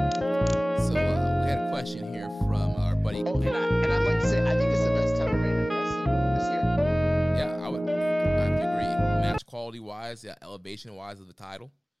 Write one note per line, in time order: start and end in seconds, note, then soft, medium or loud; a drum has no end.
0.00 0.18 F3 medium
0.00 0.19 A#3 medium
0.00 0.20 D#4 medium
0.00 0.17 F4 medium
0.00 0.21 G#4 medium
0.00 0.94 C5 medium
0.00 0.18 C#5 medium
0.18 0.89 F3 medium
0.18 0.90 A#3 medium
0.18 0.89 C#4 medium
0.18 0.91 D#4 medium
0.18 0.93 G#4 medium
0.18 muted fretless electric bass stroke soft
0.22 0.94 D#5 medium
0.41 0.54 A#1 medium
0.78 0.90 A#1 medium
0.90 1.53 F1 loud
0.90 2.26 F3 medium
0.90 2.27 A#3 medium
0.90 2.28 D#4 medium
0.94 1.17 D#4 medium
0.94 2.28 G#4 medium
0.94 2.29 C5 medium
1.16 1.88 F4 medium
2.03 2.22 F5 medium
2.23 2.58 G#5 medium
2.41 2.70 G#1 medium
2.61 2.95 D#5 medium
2.77 3.06 G#1 medium
3.10 3.79 F3 medium
3.10 3.79 A#3 medium
3.10 3.80 D#4 medium
3.10 3.80 G#4 medium
3.10 muted fretless electric bass stroke soft
3.15 3.81 C5 loud
3.34 3.47 C2 medium
3.46 3.53 C5 medium
3.50 4.25 A#4 loud
3.50 3.84 G#5 medium
3.70 3.83 A#1 medium
3.86 4.03 G#1 medium
3.86 4.05 A#5 medium
4.07 4.20 A1 medium
4.07 4.41 F#5 medium
4.21 5.28 A#1 medium
4.21 4.73 F3 medium
4.21 4.74 A#3 medium
4.21 4.74 D#4 medium
4.21 4.75 G#4 medium
4.21 4.62 C5 medium
4.26 4.75 C5 loud
4.60 5.29 C#5 loud
4.77 5.26 F3 medium
4.77 5.27 A#3 medium
4.77 5.27 D#4 medium
4.77 5.28 G#4 medium
4.82 5.29 D#5 medium
5.27 5.98 F3 medium
5.27 5.99 A#3 medium
5.27 5.34 A4 medium
5.31 5.62 A#1 loud
5.31 5.99 D#4 medium
5.31 6.00 G#4 medium
5.31 5.69 A#4 medium
5.31 6.00 A#4 medium
5.70 6.07 G#4 medium
5.90 muted fretless electric bass stroke soft
6.02 6.35 C2 medium
6.02 6.74 F3 medium
6.02 6.76 A#3 medium
6.02 6.76 D#4 medium
6.02 6.77 F4 medium
6.02 6.78 G#4 soft
6.07 6.13 C5 medium
6.13 6.82 C#5 medium
6.42 muted fretless electric bass stroke soft
6.63 6.75 A#1 medium
6.75 7.38 F1 medium
6.75 7.61 F3 medium
6.75 7.62 A#3 medium
6.75 7.58 D#4 medium
6.75 7.62 D#4 medium
6.75 6.86 F#4 medium
6.80 7.64 C5 medium
6.85 7.66 G#4 medium
7.69 8.19 F3 medium
7.69 8.20 A#3 medium
7.69 8.20 D#4 medium
7.73 8.21 G#4 medium
7.73 8.21 D#5 medium
7.87 8.63 D#4 medium
8.23 8.55 F#1 medium
8.23 8.91 F3 medium
8.23 8.92 A#3 medium
8.23 8.92 D#4 medium
8.23 8.93 G#4 medium
8.27 8.93 D#5 medium
8.62 9.33 F4 medium
8.82 muted fretless electric bass stroke soft
8.96 9.28 G#1 medium
8.96 9.38 F3 medium
8.96 9.38 A#3 medium
8.96 9.38 D#4 medium
8.96 9.38 G#4 medium
9.01 9.38 C5 medium
9.34 9.38 A#4 medium